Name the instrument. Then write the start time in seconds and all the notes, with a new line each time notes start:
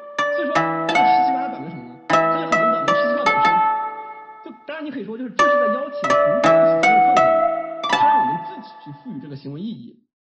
guzheng
Already playing: D5
0.18 D5
0.55 E3 E5
0.89 A5
0.95 F#5
2.10 E3 E5
2.52 E5
2.88 D5
3.26 A4
3.45 A4
5.39 D5
6.04 E5
6.10 D5
6.43 E3 E5
6.83 F#5
7.16 E5
7.83 D6
7.89 A5 B5